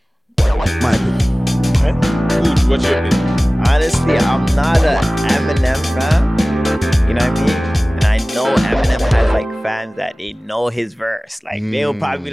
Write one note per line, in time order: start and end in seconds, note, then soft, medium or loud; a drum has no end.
0.38 0.64 E1 loud
0.38 4.71 E3 medium
0.38 4.71 B3 medium
0.38 4.71 D4 medium
0.38 9.07 G4 medium
0.38 kick loud
0.38 closed hi-hat medium
0.65 0.91 E2 loud
0.65 closed hi-hat medium
0.81 closed hi-hat medium
0.93 1.73 B1 loud
0.93 snare loud
0.93 closed hi-hat medium
1.20 kick medium
1.20 closed hi-hat medium
1.47 closed hi-hat loud
1.63 snare soft
1.63 closed hi-hat medium
1.75 2.00 E1 loud
1.75 kick loud
1.75 snare soft
1.75 closed hi-hat medium
2.02 2.42 A1 loud
2.02 snare loud
2.02 closed hi-hat medium
2.29 2.38 E4 medium
2.29 2.38 G4 medium
2.29 2.38 B4 medium
2.29 2.38 D5 medium
2.29 closed hi-hat medium
2.45 2.82 B1 loud
2.45 closed hi-hat soft
2.57 kick loud
2.57 closed hi-hat loud
2.83 3.09 E2 loud
2.83 2.98 E4 medium
2.83 2.98 G4 medium
2.83 2.98 B4 medium
2.83 2.98 D5 loud
2.83 closed hi-hat medium
3.11 3.64 B1 loud
3.11 snare loud
3.11 closed hi-hat medium
3.26 snare soft
3.38 kick medium
3.38 closed hi-hat medium
3.65 kick loud
3.65 closed hi-hat medium
3.81 closed hi-hat soft
3.84 closed hi-hat soft
3.89 closed hi-hat medium
3.93 4.19 E1 loud
3.93 closed hi-hat medium
4.08 4.19 E4 medium
4.08 4.19 G4 medium
4.08 4.19 B4 medium
4.08 4.19 D5 medium
4.20 4.73 B1 loud
4.20 snare loud
4.20 closed hi-hat medium
4.47 kick medium
4.47 closed hi-hat medium
4.63 closed hi-hat soft
4.75 5.00 A1 loud
4.75 9.07 A3 medium
4.75 9.07 C4 medium
4.75 kick loud
4.75 closed hi-hat medium
5.02 5.27 A1 loud
5.02 closed hi-hat medium
5.17 closed hi-hat medium
5.29 6.09 E2 loud
5.29 snare loud
5.29 closed hi-hat loud
5.56 kick medium
5.56 closed hi-hat soft
5.65 closed hi-hat soft
5.75 closed hi-hat medium
5.84 closed hi-hat medium
5.99 snare soft
5.99 closed hi-hat medium
6.11 6.37 A1 medium
6.11 kick loud
6.11 snare soft
6.11 closed hi-hat medium
6.38 6.79 D2 loud
6.38 snare loud
6.38 closed hi-hat medium
6.65 6.74 E4 medium
6.65 6.74 G4 medium
6.65 6.74 A4 medium
6.65 6.74 C5 medium
6.65 closed hi-hat medium
6.81 7.18 E2 loud
6.81 closed hi-hat medium
6.92 kick loud
6.92 closed hi-hat medium
7.20 7.46 A1 loud
7.20 closed hi-hat medium
7.36 closed hi-hat medium
7.47 8.00 E2 loud
7.47 snare loud
7.47 closed hi-hat medium
7.63 snare soft
7.75 kick medium
7.75 closed hi-hat medium
8.01 kick loud
8.01 closed hi-hat medium
8.18 closed hi-hat medium
8.29 closed hi-hat medium
8.33 closed hi-hat medium
8.37 closed hi-hat soft
8.41 8.55 G4 medium
8.41 closed hi-hat soft
8.45 8.55 E4 medium
8.45 8.55 A4 medium
8.45 8.55 C5 medium
8.56 8.70 A1 loud
8.56 snare loud
8.56 closed hi-hat medium
8.72 8.97 G1 loud
8.84 kick medium
8.84 closed hi-hat medium
8.99 9.09 A1 loud
8.99 closed hi-hat medium
9.11 9.37 A1 loud
9.11 9.37 A3 medium
9.11 9.32 E4 medium
9.11 9.37 E4 medium
9.11 9.32 G4 medium
9.11 9.37 G4 medium
9.11 9.32 A4 medium
9.11 9.32 C5 medium
9.11 9.37 C5 medium
9.11 kick loud
9.11 floor tom loud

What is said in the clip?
My opinion. Eh? Gooch, what's your opinion? honestly, I'm not a Eminem fan. You know what I mean? And I know Eminem has like fans that they know his verse. Like they'll probably be Mm.